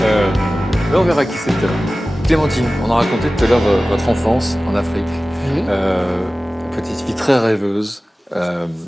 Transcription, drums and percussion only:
0.35 kick, open hi-hat
0.73 kick, open hi-hat
1.11 open hi-hat
1.49 snare, open hi-hat
1.87 open hi-hat
2.25 kick, open hi-hat
2.62 open hi-hat
3.01 snare
3.39 kick, crash

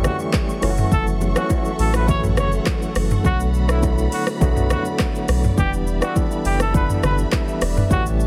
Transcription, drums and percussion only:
0.04 cross-stick, low bongo, low conga, shaker
0.19 shaker
0.33 kick, cross-stick, clap, high bongo, shaker
0.49 shaker
0.62 cross-stick, open hi-hat, shaker
0.77 mid tom, shaker
0.92 kick, low conga, shaker
1.07 shaker
1.21 low bongo, shaker
1.36 cross-stick, low bongo, shaker
1.50 kick, high bongo, shaker
1.65 shaker
1.79 open hi-hat, shaker
1.94 cross-stick, high bongo, shaker
2.08 kick, low bongo, low conga, shaker
2.24 mid tom, shaker
2.37 cross-stick, low bongo, low conga, shaker
2.52 shaker
2.66 kick, cross-stick, clap, high bongo, shaker
2.82 shaker
2.95 cross-stick, open hi-hat, shaker
3.10 mid tom, shaker
3.25 kick, low conga, shaker
3.40 shaker
3.54 shaker
3.69 cross-stick, shaker
3.83 kick, high bongo, shaker
3.98 shaker
4.12 open hi-hat, shaker
4.27 cross-stick, high bongo, shaker
4.41 kick, low bongo, low conga, shaker
4.57 mid tom, shaker
4.70 cross-stick, low bongo, low conga, shaker
4.85 shaker
4.99 kick, cross-stick, clap, high bongo, shaker
5.15 shaker
5.28 cross-stick, open hi-hat, shaker
5.43 mid tom, shaker
5.58 kick, low conga, shaker
5.73 shaker
5.87 shaker
6.02 cross-stick, shaker
6.16 kick, high bongo, shaker
6.31 shaker
6.45 open hi-hat, shaker
6.60 cross-stick, high bongo, shaker
6.74 kick, low bongo, low conga, shaker
6.90 mid tom, shaker
7.03 cross-stick, low bongo, low conga, shaker
7.18 shaker
7.32 kick, cross-stick, clap, high bongo, shaker
7.48 shaker
7.61 cross-stick, open hi-hat, shaker
7.76 mid tom, shaker
7.91 kick, low conga, shaker
8.06 shaker
8.20 shaker

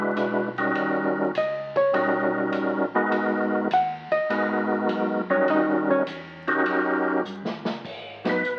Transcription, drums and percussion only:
0.17 kick, hi-hat pedal, ride
0.58 ride
0.75 kick, ride
1.35 kick, hi-hat pedal, ride
1.76 kick, ride
1.94 kick, ride
2.52 kick, hi-hat pedal, ride
3.12 kick, ride
3.71 kick, hi-hat pedal, ride
4.12 ride
4.30 kick, ride
4.89 kick, hi-hat pedal, ride
5.48 kick, ride
6.07 kick, hi-hat pedal, ride
6.48 ride
6.66 kick, ride
7.25 hi-hat pedal
7.45 snare
7.65 snare
7.85 kick, crash
8.25 snare, ride
8.44 hi-hat pedal

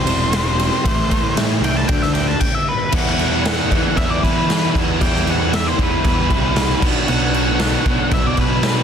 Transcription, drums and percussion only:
0.07 ride
0.33 snare, ride
0.59 ride
0.85 kick, ride
1.11 kick, ride
1.37 snare, ride
1.64 ride
1.89 kick, ride
2.03 snare
2.15 ride
2.41 kick, crash
2.92 kick, crash
3.07 snare
3.19 crash
3.45 snare, crash
3.71 kick, crash
3.97 kick, crash
4.23 kick, crash
4.50 snare, crash
4.75 kick, crash
5.01 kick, crash
5.16 snare
5.27 crash
5.53 snare, crash
5.79 kick, crash
6.05 kick, crash
6.30 kick, crash
6.56 snare, crash
6.82 kick, crash
7.08 crash
7.34 crash
7.59 snare, crash
7.86 kick, crash
8.11 kick, crash
8.37 kick, crash
8.63 snare, crash

